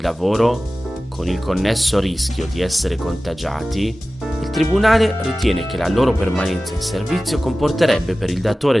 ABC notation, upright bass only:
X:1
M:4/4
L:1/8
Q:"Swing" 1/4=196
K:Cmix
V:1 name="Upright bass" clef=bass
z2 C,,3 z C,,2- | C,, z C,,3 z C,,2- | C,, z C,,3 z C,,2- | C,, z C,,3 z C,,2 |
F,,4 C,,4 | E,,4 A,,,4 | D,,2 A,,2 A,,,4 |]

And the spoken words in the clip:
lavoro con il connesso rischio di essere contagiati, il Tribunale ritiene che la loro permanenza in servizio comporterebbe per il datore